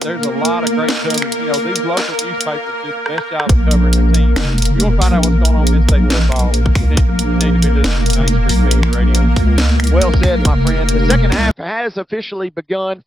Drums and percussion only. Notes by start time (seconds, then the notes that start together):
0.01 kick, closed hi-hat
0.23 closed hi-hat
0.45 closed hi-hat
0.67 closed hi-hat
0.89 snare, closed hi-hat
1.10 closed hi-hat
1.14 closed hi-hat
1.18 closed hi-hat
1.22 finger snap
1.32 closed hi-hat
1.54 open hi-hat
1.76 closed hi-hat
1.97 snare, closed hi-hat
2.19 closed hi-hat
2.41 closed hi-hat
3.06 cross-stick
3.18 cross-stick
3.40 cross-stick
3.49 kick, closed hi-hat
3.71 closed hi-hat
3.93 closed hi-hat
4.14 closed hi-hat
4.36 finger snap, snare, closed hi-hat
4.58 closed hi-hat
4.62 closed hi-hat
4.65 closed hi-hat
4.80 closed hi-hat
5.02 open hi-hat
5.23 closed hi-hat
5.45 closed hi-hat
5.67 closed hi-hat
5.89 kick, closed hi-hat
6.10 snare, closed hi-hat
6.32 finger snap, closed hi-hat
6.36 closed hi-hat
6.39 closed hi-hat
6.54 closed hi-hat
6.66 kick
6.75 finger snap, kick, open hi-hat
6.97 kick, closed hi-hat
7.19 closed hi-hat
7.41 closed hi-hat
7.62 closed hi-hat
7.84 finger snap, snare, closed hi-hat
8.06 closed hi-hat
8.10 closed hi-hat
8.13 closed hi-hat
8.28 closed hi-hat
8.49 open hi-hat
8.71 closed hi-hat
8.83 finger snap
8.93 closed hi-hat
9.15 closed hi-hat
9.36 kick, open hi-hat
9.58 snare, closed hi-hat
9.80 finger snap, closed hi-hat
9.84 closed hi-hat
9.87 closed hi-hat
10.01 closed hi-hat
10.14 kick
10.23 finger snap, kick, open hi-hat
10.45 kick, closed hi-hat
10.67 closed hi-hat
10.89 closed hi-hat
11.10 closed hi-hat
11.32 finger snap, snare, closed hi-hat